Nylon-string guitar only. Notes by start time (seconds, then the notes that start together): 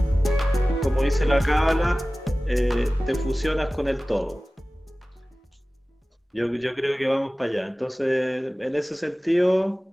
Already playing: A4
0.25 G#4
0.54 F#4
0.69 E4
1.27 E4
1.40 G#4
1.70 F#4
2.27 A4
2.71 G#4
3.00 F#4
3.13 E4
3.42 A4
3.71 G#4
4.00 F#4
4.29 E4
4.58 A4
4.87 G#4
5.15 F#4
5.31 E4
5.88 E4
6.02 G#4
6.31 F#4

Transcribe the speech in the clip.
como dice la cábala, eh, te fusionas con el todo. Yo, yo creo que vamos para allá. Entonces, en ese sentido,